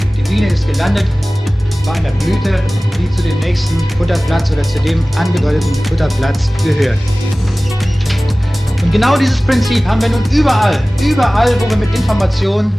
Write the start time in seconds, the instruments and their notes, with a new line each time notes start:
Already playing: string section B4 B5
0.00 fm bass D1, clean electric guitar C4 E4 F#4 A4, reed electric piano C4 E4 F#4 B4, kick, clap, closed hi-hat
0.14 closed hi-hat
0.25 fm bass C2, clean electric guitar D4 E4 A4, open hi-hat, tambourine
0.38 reed electric piano C4 D4 E4 A4, closed hi-hat, tambourine
0.50 kick, closed hi-hat, tambourine
0.61 reed electric piano C4 D4 E4 A4, clean electric guitar D4 E4 C5, closed hi-hat
0.74 fm bass A1, open hi-hat, tambourine
0.86 fm bass C2, muted clean electric guitar stroke, closed hi-hat, tambourine
0.98 clean electric guitar D4 E4 A4, kick, clap, closed hi-hat, tambourine
1.11 fm bass C3, closed hi-hat, tambourine
1.22 reed electric piano D4 E4 F#4 G#4, open hi-hat, tambourine
1.35 closed hi-hat, tambourine
1.47 fm bass E2, clean electric guitar D4 F#4 G#4, kick, closed hi-hat
1.60 closed hi-hat
1.71 fm bass D2, open hi-hat, tambourine
1.84 fm bass E1, open hi-hat, tambourine
1.95 fm bass E1, reed electric piano D4 E4 F#4 G#4, clean electric guitar D4 F#4 G#4, kick, clap, closed hi-hat
2.09 closed hi-hat
2.20 fm bass A1, clean electric guitar C4 D4 G4 B4, open hi-hat, tambourine
2.33 reed electric piano C4 D4 G4 B4, closed hi-hat, tambourine
2.45 fm bass A1, kick, closed hi-hat, tambourine
2.56 reed electric piano C4 D4 G4 B4, clean electric guitar C4 D4 G4 B4, closed hi-hat
2.69 fm bass A2, open hi-hat, tambourine
2.81 muted clean electric guitar stroke, closed hi-hat, tambourine
2.93 clean electric guitar C4 D4 G4 B4, kick, clap, closed hi-hat, tambourine
3.06 kick, closed hi-hat, tambourine
3.17 fm bass A1, reed electric piano C4 E4 F#4 B4, open hi-hat, tambourine
3.30 closed hi-hat, tambourine
3.42 fm bass D2, clean electric guitar C4 E4 F#4 B4, kick, closed hi-hat, tambourine
3.55 closed hi-hat
3.66 fm bass C2, open hi-hat, tambourine
3.79 fm bass D1, closed hi-hat, tambourine
3.90 fm bass D1, clean electric guitar C4 E4 F#4 C5, reed electric piano C4 E4 F#4 B4, kick, clap, closed hi-hat
4.03 closed hi-hat
4.15 fm bass C2, clean electric guitar D4 E4 A4, open hi-hat, tambourine
4.27 reed electric piano C4 D4 E4 A4, closed hi-hat, tambourine
4.39 kick, closed hi-hat, tambourine
4.51 reed electric piano C4 D4 E4 A4, clean electric guitar D4 E4 A4, closed hi-hat
4.64 fm bass A1, open hi-hat, tambourine
4.76 fm bass C2, muted clean electric guitar stroke, closed hi-hat, tambourine
4.88 clean electric guitar D4 E4 A4, kick, clap, closed hi-hat, tambourine
5.01 fm bass C3, closed hi-hat, tambourine
5.12 reed electric piano D4 E4 F#4 G#4, open hi-hat, tambourine
5.25 closed hi-hat, tambourine
5.37 fm bass E2, clean electric guitar D4 F#4 G#4, kick, closed hi-hat
5.50 closed hi-hat, tambourine
5.61 fm bass D2, open hi-hat, tambourine
5.74 fm bass E1, open hi-hat, tambourine
5.85 fm bass E1, reed electric piano D4 E4 F#4 G#4, clean electric guitar D4 F#4 G#4, kick, clap, closed hi-hat, tambourine
5.99 closed hi-hat, tambourine
6.10 fm bass A1, clean electric guitar C4 D4 G4 B4, open hi-hat, tambourine
6.23 reed electric piano C4 D4 G4 B4, closed hi-hat, tambourine
6.35 fm bass A1, kick, closed hi-hat, tambourine, reverse cymbal
6.47 reed electric piano C4 D4 G4 B4, clean electric guitar C4 D4 G4 B4, closed hi-hat, tambourine
6.59 fm bass A2, open hi-hat, tambourine
6.72 muted clean electric guitar stroke, closed hi-hat, tambourine
6.83 clean electric guitar C4 D4 G4 C5, kick, clap, closed hi-hat
6.96 kick, closed hi-hat, tambourine
7.07 fm bass A1, reed electric piano C4 E4 F#4 B4, open hi-hat, tambourine
7.21 closed hi-hat, tambourine
7.32 fm bass D2, clean electric guitar C4 E4 F#4 B4, string section B4 B5, kick, closed hi-hat, crash, shaker
7.45 closed hi-hat
7.57 fm bass C2, open hi-hat, tambourine, shaker
7.69 fm bass D1, horn section F#4, closed hi-hat, tambourine, shaker
7.81 fm bass D1, reed electric piano C4 E4 F#4 B4, clean electric guitar C4 E4 F#4 B4, kick, clap, closed hi-hat, shaker
7.94 closed hi-hat
8.05 fm bass C2, clean electric guitar D4 E4 A4, open hi-hat, tambourine, shaker
8.18 reed electric piano C4 D4 E4 A4, closed hi-hat, tambourine, shaker
8.29 kick, closed hi-hat, tambourine, shaker
8.42 reed electric piano C4 D4 E4 A4, clean electric guitar D4 E4 A4, closed hi-hat
8.54 fm bass A1, open hi-hat, tambourine, shaker
8.67 fm bass C2, muted clean electric guitar stroke, closed hi-hat, tambourine, shaker
8.79 clean electric guitar D4 E4 G4, horn section E4, kick, clap, closed hi-hat, tambourine, shaker
8.91 fm bass C3, closed hi-hat, tambourine
9.02 reed electric piano D4 E4 F#4 G#4, open hi-hat, tambourine, shaker
9.16 closed hi-hat, tambourine, shaker
9.27 fm bass E2, clean electric guitar D4 F#4 G#4, kick, closed hi-hat, tambourine, shaker
9.40 closed hi-hat
9.51 fm bass D2, open hi-hat, tambourine, shaker
9.65 fm bass E1, horn section G#4, open hi-hat, tambourine, shaker
9.76 fm bass E1, clean electric guitar D4 F#4 G#4, reed electric piano D4 E4 F#4 G#4, horn section G#4, kick, clap, closed hi-hat, tambourine, shaker
9.89 closed hi-hat
10.00 fm bass A1, clean electric guitar C4 D4 G4 B4, open hi-hat, tambourine, shaker
10.13 reed electric piano C4 D4 G4 B4, closed hi-hat, shaker
10.25 fm bass A1, kick, closed hi-hat, tambourine, shaker
10.37 reed electric piano C4 D4 G4 B4, clean electric guitar C4 D4 G4 B4, closed hi-hat
10.49 fm bass A2, open hi-hat, tambourine, shaker
10.62 muted clean electric guitar stroke, closed hi-hat, tambourine, shaker
10.73 clean electric guitar C4 D4 G4 D5, kick, clap, closed hi-hat, tambourine, shaker
10.87 kick, closed hi-hat, tambourine
10.97 fm bass A1, reed electric piano C4 E4 F#4 B4, open hi-hat, tambourine, shaker
11.11 closed hi-hat, tambourine, shaker
11.22 fm bass D2, clean electric guitar C4 E4 F#4 B4, kick, closed hi-hat, tambourine, shaker
11.35 closed hi-hat
11.47 fm bass C2, open hi-hat, tambourine, shaker
11.60 fm bass D1, horn section F#4, closed hi-hat, tambourine, shaker
11.71 fm bass D1, clean electric guitar C4 E4 F#4 B4, reed electric piano C4 E4 F#4 B4, kick, clap, closed hi-hat, tambourine, shaker
11.84 horn section E4, closed hi-hat
11.95 fm bass C2, clean electric guitar D4 E4 A4, open hi-hat, tambourine, shaker
12.08 reed electric piano C4 D4 E4 A4, closed hi-hat, tambourine, shaker
12.20 kick, closed hi-hat, tambourine, shaker
12.32 reed electric piano C4 D4 E4 A4, clean electric guitar D4 E4 A4, closed hi-hat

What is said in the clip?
Die Biene ist gelandet bei einer Blüte, die zu dem nächsten Futterplatz oder zu dem angedeuteten Futterplatz gehört. Und genau dieses Prinzip haben wir nun überall, überall, wo wir mit Informationen